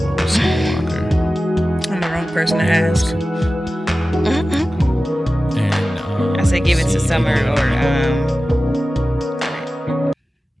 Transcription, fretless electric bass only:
0.00 0.13 C#2 loud
0.19 1.05 E2 medium
1.11 1.31 E2 loud
1.57 1.78 E2 medium
3.67 muted fretless electric bass stroke soft
3.88 4.74 E2 medium
4.80 5.01 B1 loud
5.26 5.47 B1 medium
6.65 7.51 B1 loud
7.57 8.44 B1 medium
8.50 8.70 B1 loud
8.96 9.16 B1 medium

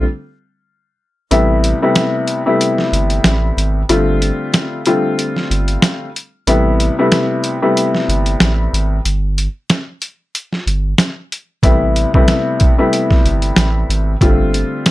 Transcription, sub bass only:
1.31 1.74 A1 loud
2.92 3.19 G1 medium
3.25 3.52 A1 medium
3.57 3.84 G#1 medium
3.89 4.32 G1 loud
5.50 5.77 G1 medium
6.47 6.90 A1 loud
8.08 8.35 G1 medium
8.41 8.68 A1 medium
8.73 9.00 G#1 medium
9.05 9.48 G1 loud
10.66 10.94 G1 medium
11.63 12.06 A1 loud
13.24 13.52 G1 medium
13.57 13.84 A1 medium
13.89 14.16 G#1 medium
14.21 14.64 G1 loud

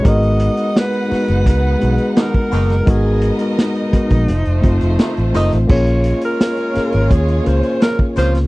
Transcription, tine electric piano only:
0.03 0.71 G#3 loud
0.03 0.72 B3 medium
0.03 0.72 D#4 medium
0.03 0.72 F#4 loud
0.03 0.73 A#4 loud
1.08 1.55 G#3 medium
1.08 1.55 B3 medium
1.08 1.55 D#4 medium
1.08 1.56 F#4 medium
1.08 1.56 B4 medium
1.79 2.48 G#3 medium
1.79 2.48 B3 medium
1.79 2.49 D#4 medium
1.79 2.49 F#4 medium
1.79 2.50 G#4 medium
2.85 3.20 G#3 medium
2.85 3.20 B3 medium
2.85 3.21 D#4 medium
2.85 3.21 F#4 medium
2.85 3.22 A#4 loud
3.38 3.73 G#3 medium
3.38 3.73 B3 medium
3.38 3.74 D#4 medium
3.38 3.74 F#4 medium
3.38 3.75 A#4 medium
3.92 4.28 G#3 medium
3.92 4.28 B3 medium
3.92 4.29 D#4 medium
3.92 4.29 F#4 medium
3.92 4.29 A#4 medium
4.61 5.07 A3 medium
4.61 5.08 C4 medium
4.61 5.08 D#4 medium
4.61 5.09 F4 medium
4.61 5.09 C5 loud
5.32 5.56 A3 medium
5.32 5.56 C4 medium
5.32 5.57 D#4 medium
5.32 5.57 F4 medium
5.32 5.57 C5 medium
5.67 6.36 A#3 loud
5.67 6.36 C#4 medium
5.67 6.36 F4 medium
5.67 6.37 G#4 medium
5.67 6.37 C#5 loud
6.74 7.19 A#3 medium
6.74 7.20 C#4 medium
6.74 7.20 F4 medium
6.74 7.21 G#4 medium
6.74 7.21 C#5 medium
7.44 8.12 A#3 medium
7.44 8.13 C#4 medium
7.44 8.13 F4 medium
7.44 8.13 G#4 medium
7.44 8.14 A#4 medium

